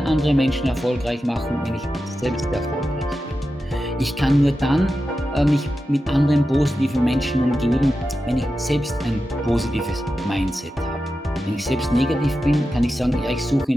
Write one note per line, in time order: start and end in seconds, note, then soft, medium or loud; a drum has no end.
0.00 0.36 C2 loud
0.00 0.33 A#3 medium
0.00 0.34 D4 medium
0.00 0.34 F4 medium
0.00 0.34 C5 loud
0.07 kick medium
0.07 closed hi-hat medium
0.19 snare medium
0.19 closed hi-hat medium
0.36 1.31 A#3 medium
0.36 1.32 D4 medium
0.36 1.32 F4 medium
0.36 1.32 C5 loud
0.48 kick medium
0.48 closed hi-hat medium
0.66 0.75 D2 medium
0.66 kick medium
0.66 closed hi-hat medium
0.77 snare loud
0.77 closed hi-hat medium
0.96 kick medium
1.07 closed hi-hat medium
1.25 closed hi-hat medium
1.36 1.74 E2 loud
1.36 2.20 G3 medium
1.36 2.21 D4 medium
1.36 1.55 E4 medium
1.36 2.21 E4 medium
1.36 1.56 G4 medium
1.36 1.45 A4 medium
1.36 1.56 D5 medium
1.36 kick loud
1.36 closed hi-hat medium
1.44 2.24 A#4 loud
1.65 closed hi-hat medium
1.83 1.93 E2 medium
1.83 1.97 E4 medium
1.83 1.97 G4 medium
1.83 1.97 D5 medium
1.83 kick medium
1.83 closed hi-hat medium
1.95 2.19 G2 medium
1.95 snare loud
1.95 closed hi-hat medium
2.24 2.71 D2 loud
2.24 2.32 E3 medium
2.24 2.69 C4 medium
2.24 2.69 D4 medium
2.24 2.69 A4 loud
2.24 closed hi-hat medium
2.31 2.70 F3 medium
2.42 2.52 F4 medium
2.42 2.53 C5 medium
2.42 2.53 D5 medium
2.42 kick medium
2.42 closed hi-hat soft
2.53 2.73 F4 medium
2.53 2.73 C5 medium
2.53 2.73 D5 medium
2.53 snare medium
2.53 closed hi-hat medium
2.72 3.67 F3 medium
2.72 3.67 C4 medium
2.72 3.67 D4 medium
2.72 3.67 A4 loud
2.83 2.98 D3 loud
2.83 kick medium
2.83 closed hi-hat medium
3.01 3.14 F4 medium
3.01 3.14 C5 medium
3.01 3.15 D5 medium
3.01 kick medium
3.01 closed hi-hat medium
3.12 snare loud
3.12 closed hi-hat medium
3.31 kick medium
3.42 3.57 D2 loud
3.42 closed hi-hat medium
3.60 3.69 F1 medium
3.60 closed hi-hat medium
3.71 4.10 A#1 loud
3.71 4.55 F3 medium
3.71 4.56 A#3 medium
3.71 4.56 D4 medium
3.71 4.56 A4 loud
3.71 kick loud
3.71 closed hi-hat medium
4.00 closed hi-hat medium
4.18 4.28 A1 medium
4.18 4.32 A4 medium
4.18 4.32 A#4 medium
4.18 4.32 D5 medium
4.18 kick medium
4.18 closed hi-hat medium
4.30 4.54 A#1 medium
4.30 snare loud
4.30 closed hi-hat medium
4.59 5.07 C2 loud
4.59 5.05 F3 medium
4.59 5.05 C4 medium
4.59 5.05 D4 medium
4.59 5.05 A#4 medium
4.59 closed hi-hat medium
4.78 kick loud
4.78 closed hi-hat medium
4.89 snare medium
4.89 closed hi-hat medium
5.07 6.02 F3 medium
5.07 6.02 C4 medium
5.07 6.03 D4 medium
5.07 6.03 A#4 loud
5.18 kick medium
5.18 closed hi-hat medium
5.36 5.45 D2 medium
5.36 kick medium
5.36 closed hi-hat medium
5.47 snare loud
5.47 closed hi-hat medium
5.66 kick medium
5.77 closed hi-hat medium
5.96 closed hi-hat medium
6.06 6.45 E2 loud
6.06 6.91 G3 medium
6.06 6.91 D4 medium
6.06 6.26 E4 medium
6.06 6.91 E4 medium
6.06 6.26 G4 medium
6.06 6.92 A#4 medium
6.06 6.26 D5 medium
6.06 kick loud
6.06 closed hi-hat medium
6.36 closed hi-hat medium
6.54 6.66 E2 medium
6.54 6.67 E4 medium
6.54 6.67 G4 medium
6.54 6.67 D5 medium
6.54 kick medium
6.54 closed hi-hat medium
6.65 6.89 G2 medium
6.65 snare loud
6.65 closed hi-hat medium
6.95 7.42 D2 medium
6.95 7.39 F3 medium
6.95 7.40 C4 medium
6.95 7.40 D4 medium
6.95 7.40 A4 medium
6.95 closed hi-hat medium
7.13 7.23 F4 medium
7.13 7.23 C5 medium
7.13 7.23 D5 medium
7.13 kick medium
7.13 closed hi-hat medium
7.24 7.44 F4 medium
7.24 7.44 C5 medium
7.24 7.44 D5 medium
7.24 snare medium
7.24 closed hi-hat medium
7.43 8.37 F3 medium
7.43 8.38 C4 medium
7.43 8.38 D4 medium
7.43 7.48 G4 medium
7.51 7.68 D3 medium
7.51 7.87 A4 medium
7.51 7.81 A5 medium
7.51 kick loud
7.51 closed hi-hat medium
7.71 7.81 D2 medium
7.71 7.85 F4 medium
7.71 7.85 C5 medium
7.71 7.85 D5 medium
7.71 kick loud
7.71 closed hi-hat medium
7.83 7.98 A1 loud
7.83 8.01 E5 medium
7.83 8.02 G5 medium
7.83 snare loud
7.83 closed hi-hat medium
8.01 8.11 D5 medium
8.01 8.21 F5 medium
8.01 kick medium
8.12 8.27 G1 medium
8.12 8.30 D5 medium
8.12 closed hi-hat medium
8.23 8.41 F5 medium
8.31 8.40 F1 medium
8.31 8.42 A4 soft
8.31 8.59 C5 medium
8.31 closed hi-hat medium
8.42 8.80 A#1 loud
8.42 9.26 F3 medium
8.42 9.26 A#3 medium
8.42 9.27 D4 medium
8.42 9.27 A4 loud
8.42 kick loud
8.42 closed hi-hat medium
8.71 closed hi-hat medium
8.89 8.98 A1 medium
8.89 9.02 A4 medium
8.89 9.02 A#4 medium
8.89 9.02 D5 medium
8.89 kick medium
8.89 closed hi-hat soft
9.00 9.24 A#1 medium
9.00 snare loud
9.00 closed hi-hat medium
9.30 9.77 C2 loud
9.30 9.75 F3 medium
9.30 9.75 C4 medium
9.30 9.75 D4 medium
9.30 9.39 A4 medium
9.30 closed hi-hat medium
9.38 9.78 A#4 loud
9.48 kick medium
9.48 closed hi-hat medium
9.59 snare medium
9.59 closed hi-hat medium
9.78 10.73 F3 medium
9.78 10.73 C4 medium
9.78 10.73 D4 medium
9.78 10.73 A#4 loud
9.89 kick medium
9.89 closed hi-hat medium
10.07 10.16 D2 medium
10.07 kick loud
10.07 closed hi-hat medium
10.18 snare loud
10.18 closed hi-hat medium
10.37 kick medium
10.48 closed hi-hat medium
10.66 closed hi-hat medium
10.77 11.15 E2 loud
10.77 11.61 G3 medium
10.77 11.62 D4 medium
10.77 10.96 E4 medium
10.77 11.62 E4 medium
10.77 10.97 G4 medium
10.77 11.62 A#4 loud
10.77 10.97 D5 medium
10.77 kick loud
10.77 closed hi-hat medium
11.06 closed hi-hat medium
11.25 11.34 E2 medium
11.25 11.38 E4 medium
11.25 11.38 G4 medium
11.25 11.38 D5 medium
11.25 kick medium
11.25 closed hi-hat medium
11.36 11.60 G2 medium
11.36 snare loud
11.36 closed hi-hat medium
11.65 12.13 D2 loud
11.65 12.10 F3 medium
11.65 12.10 C4 medium
11.65 12.11 D4 medium
11.65 12.11 A4 loud
11.65 closed hi-hat medium
11.83 11.93 F4 medium
11.83 11.94 C5 medium
11.83 11.94 D5 medium
11.83 kick medium
11.83 closed hi-hat medium
11.95 12.14 F4 medium
11.95 12.14 C5 medium
11.95 12.15 D5 medium
11.95 snare medium
11.95 closed hi-hat medium
12.13 13.08 F3 medium
12.13 13.08 C4 medium
12.13 13.09 D4 medium
12.13 13.09 A4 loud
12.24 12.39 D3 medium
12.24 kick medium
12.24 closed hi-hat medium
12.42 12.55 F4 medium
12.42 12.55 C5 medium
12.42 12.56 D5 medium
12.42 kick loud
12.42 closed hi-hat medium
12.53 snare loud
12.53 closed hi-hat medium
12.72 kick medium
12.83 12.98 D2 medium
12.83 closed hi-hat medium
13.01 13.10 F1 medium
13.01 closed hi-hat medium
13.12 13.50 A#1 loud
13.12 13.64 F3 medium
13.12 13.64 A#3 medium
13.12 13.64 D4 medium
13.12 13.64 A4 loud
13.12 kick loud
13.12 closed hi-hat medium
13.41 closed hi-hat medium
13.60 13.64 A1 medium
13.60 13.64 A4 medium
13.60 13.64 A#4 medium
13.60 13.64 D5 medium
13.60 kick medium
13.60 closed hi-hat medium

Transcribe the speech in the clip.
andere Menschen erfolgreich machen, wenn ich selbst erfolgreich bin. Ich kann nur dann äh, mich mit anderen positiven Menschen umgeben, wenn ich selbst ein positives Mindset habe. Wenn ich selbst negativ bin, kann ich sagen, ja, ich suche